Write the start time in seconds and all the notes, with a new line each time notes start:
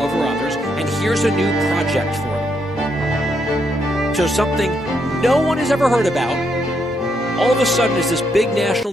Already playing: A#1 A#2 F3 A#3 C#4 A4 C5 F5
0.16 C#4
0.39 C5
0.63 G1 G2 D4 G4 A#4 G5
0.88 D3
1.13 D4
1.35 E4 G4
1.59 A#4
1.84 D5
2.07 D4 G5
2.31 D5
2.55 A#4
2.75 D2 A3 D4 E4 A4 A5
3.00 A2
3.10 D4 A4 A5
3.24 D4
3.46 D2 D4 A4 A5
3.72 D4
3.82 D4 G4 A4 A5
3.95 D5
4.17 D2 D4 A4 A5
4.41 D5
4.52 D4 A4 A5
4.64 A4
4.86 F1 F2 C4 G4 A4 C5 F5
5.11 C3
5.23 C4 A4 F5
5.35 C4
5.58 F1 F2 C4 F4 A4 F5
5.82 A4
5.94 C4 A4 F5
6.06 C5
6.29 F1 F2 C4 A4 F5
6.53 C5
6.64 C4 A4 F5
6.77 A4
6.99 A#1 A#2 C#4 G4 A#4 C5 F5
7.24 F3
7.47 C4
7.71 F4
7.95 A#4
8.07 F4
8.19 C5
8.42 A1 A2 C#3 C4 C5 F5
8.68 C5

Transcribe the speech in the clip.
over others, and here's a new project for them. So something no one has ever heard about all of a sudden is this big national